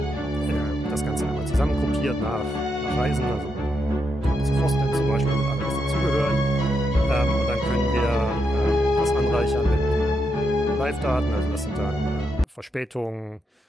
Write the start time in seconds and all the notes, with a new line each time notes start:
Already playing: D2
0.00 F#4 F#5
0.17 D2 F#3 D4 D5
0.51 F#3 D4
0.85 D2 F#3 D4 F#4 F#5
1.19 F#3 D4
1.36 E4 E5
1.53 D2 F#3 D4 D5, taiko
1.88 F#3 D4
2.21 D2 F#3 D4 F#4 F#5
2.54 F#3 D4
2.88 D2 F#3 D4
3.22 F#3 D4
3.56 D2 F#3 D4
3.90 F#3 D4
4.23 C#2 C#3 E3 E4 G#4 G#5, taiko
4.57 E3 E4
4.92 C#2 E3 E4
5.25 E3 E4 C#5 C#6
5.59 C#2 E3 E4 C#5 C#6
5.94 E3 E4
6.27 C#2 E3 E4
6.58 E3 E4 B4 B5
6.93 C#2 E3 E4 C#5 C#6, taiko
7.28 E3 E4
7.61 C#2 E3 E4 B4 B5
7.96 E3 E4
8.12 A4 A5
8.28 C#2 E3 E4 G#4 G#5
8.64 E3 E4
8.97 C#2 E3 E4
9.30 E3 E4
9.65 D2 F#3 D4 A4 A5, taiko
9.99 F#3 D4
10.32 D2 F#3 D4 G#4 G#5
10.67 F#3 D4
10.84 F#4 F#5
11.00 D2 F#3 D4 D5
11.36 F#3 D4
11.52 E4 E5
11.69 D2 F#3 D4 F#4 F#5
12.05 F#3 D4
12.21 E4 E5
12.38 D2 F#3 D4 E4 E5, taiko